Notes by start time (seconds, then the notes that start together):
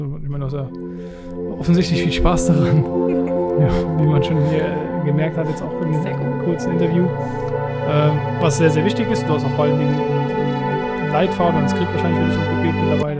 0.23 F2 F3 C4 A4 B4
5.18 A2 C#3 B3 A4
10.13 G2 G3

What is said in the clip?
Und ich meine, du hast ja offensichtlich viel Spaß daran. ja, wie man schon hier äh, gemerkt hat, jetzt auch in dem Sehr cool. kurzen Interview. Äh, was sehr, sehr wichtig ist, du hast auch vor allen Dingen einen Leitfaden oder ein Skript wahrscheinlich für dich entwickelt mittlerweile.